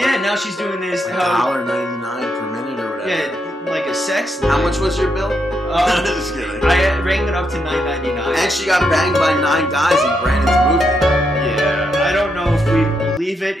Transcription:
0.02 ukulele F4 F#4 A#4 C#5
0.57 ukulele F4 F#4 A#4 C#5
0.92 ukulele F4 F#4 C#5
1.12 ukulele F4 F#4 A#4 C#5
1.46 ukulele F4 F#4 C#5
1.66 ukulele F4 F#4 A#4 C#5
2.21 ukulele D4 F#4 A4 C#5
2.77 ukulele D4 F#4 A4 C#5
3.11 ukulele D4 F#4 C#5
3.32 ukulele D4 F#4 A4 C#5
3.67 ukulele D4 F#4 C#5
3.87 ukulele D4 F#4 A4 C#5
4.42 upright bass G#1, ukulele D#4 F#4 G#4 C5
4.97 ukulele D#4 F#4 G#4 C5
5.30 ukulele D#4 F#4 C5
5.51 ukulele D#4 F#4 G#4 C5
5.85 ukulele D#4 F#4 C5
6.06 ukulele D#4 F#4 G#4 C5
6.61 upright bass C#2, ukulele C#4 F4 G#4 B4
7.16 ukulele C#4 F4 G#4 B4
7.50 ukulele C#4 F4 B4
7.70 ukulele C#4 F4 G#4 B4
8.04 ukulele C#4 F4 B4
8.25 ukulele C#4 F4 G#4 B4
8.80 upright bass F#2, ukulele F4 F#4 A#4 C#5
9.14 ukulele F4 F#4 C#5, resonator guitar played with a steel bar C#5
9.36 ukulele F4 F#4 A#4 C#5
9.91 upright bass C#2, resonator guitar played with a steel bar F5
10.25 upright bass C#2, ukulele F4 F#4 C#5
10.46 ukulele F4 F#4 A#4 C#5, resonator guitar played with a steel bar F#5
10.80 ukulele F4 F#4 C#5, resonator guitar played with a steel bar D#5
11.01 upright bass D2, ukulele D4 F#4 A4 C#5, resonator guitar played with a steel bar D5
11.35 ukulele D4 F#4 C#5
11.56 ukulele D4 F#4 A4, resonator guitar played with a steel bar C#5
11.93 resonator guitar played with a steel bar D5
12.12 upright bass A1
12.46 upright bass A1, ukulele D4 F#4 C#5
12.66 ukulele D4 F#4 A4 C#5
13.00 ukulele D4 F#4 C#5

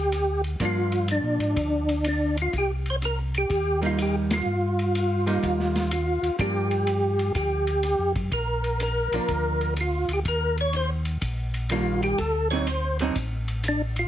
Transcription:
Already playing: tonewheel organ D2 G4
0.12 hi-hat pedal, ride
0.44 ride
0.60 tonewheel organ G2, hollow-body jazz guitar F3 A#3 D4, kick, ride
0.65 tonewheel organ F4
0.92 ride
1.08 tonewheel organ D4, hi-hat pedal, ride
1.23 tonewheel organ A#2
1.39 tonewheel organ G#2, ride
1.56 tonewheel organ D2, kick, ride
1.89 ride
2.04 tonewheel organ D4, hi-hat pedal, ride
2.37 ride
2.42 tonewheel organ F4
2.53 tonewheel organ C2, kick, ride
2.58 tonewheel organ G4
2.86 ride
2.90 tonewheel organ C5
3.02 tonewheel organ A#4, hi-hat pedal, ride
3.34 tonewheel organ G4, ride
3.49 tonewheel organ D#2, kick, ride
3.82 hollow-body jazz guitar G3 A#3 D#4, ride
3.86 tonewheel organ F4
3.98 tonewheel organ G4, hi-hat pedal, ride
4.31 tonewheel organ F4, snare, ride
4.46 tonewheel organ G2
4.79 ride
4.95 hi-hat pedal, ride
5.26 hollow-body jazz guitar G3 A#3 D#4, ride
5.42 tonewheel organ D#2, kick, ride
5.59 snare
5.75 snare, ride
5.91 tonewheel organ F4, hi-hat pedal, ride
6.22 tonewheel organ D#2, ride
6.38 tonewheel organ G2 G4, hollow-body jazz guitar F3 A#3 D4, kick, ride
6.71 ride
6.87 hi-hat pedal, ride
7.19 ride
7.34 tonewheel organ D2 G4, kick, ride
7.67 ride
7.83 hi-hat pedal, ride
7.99 tonewheel organ F2
8.14 tonewheel organ F#2, kick, ride
8.31 tonewheel organ A#1 A#4, kick, ride
8.64 ride
8.80 tonewheel organ A#4, hi-hat pedal, ride
9.12 tonewheel organ A#1, hollow-body jazz guitar F3 A#3 D4, ride
9.28 tonewheel organ D2, kick, ride
9.61 ride
9.76 hi-hat pedal, ride
9.81 tonewheel organ F4
10.08 tonewheel organ D2, ride
10.13 tonewheel organ G4
10.25 tonewheel organ D#2 A#4, kick, ride
10.58 tonewheel organ C#5, ride
10.73 tonewheel organ C5, hi-hat pedal, ride
11.05 ride
11.21 tonewheel organ A#1, kick, ride
11.54 ride
11.69 hollow-body jazz guitar D#3 G3 A#3 D4, tonewheel organ F4, hi-hat pedal, ride
12.02 tonewheel organ G4, ride
12.18 tonewheel organ D2 A4, kick, ride
12.51 hollow-body jazz guitar D3 F#3 C4 D#4, tonewheel organ C#5, ride
12.67 tonewheel organ C5, hi-hat pedal, ride
12.99 hollow-body jazz guitar D3 F#3 C4 D#4, ride
13.15 tonewheel organ A1, kick, ride
13.48 ride
13.64 hi-hat pedal, ride
13.68 tonewheel organ D4
13.96 tonewheel organ F4, ride

